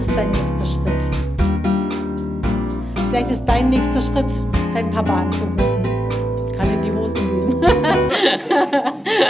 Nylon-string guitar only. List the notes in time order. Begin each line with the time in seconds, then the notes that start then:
Already playing: G#2
0.08 F3 B3 D#4
0.35 C#3
0.86 F3 B3 D#4
1.38 D#3 G3 D4 F4
1.64 G3 D4 F4
2.43 A#2 G3 D4 F4
2.96 G3 D4 F4
3.48 A#2 G#3 C4 D4
3.75 G#3 C4 D4
4.53 F3 G#3 C4 D4
5.05 G#3 C4 D4
5.58 A3 C4 G4 B4
5.84 C4 G4 B4
6.62 E3 C4 G4 B4
7.15 C4 G4 B4
7.67 D3 C4 F#4 B4
7.93 C4 F#4 B4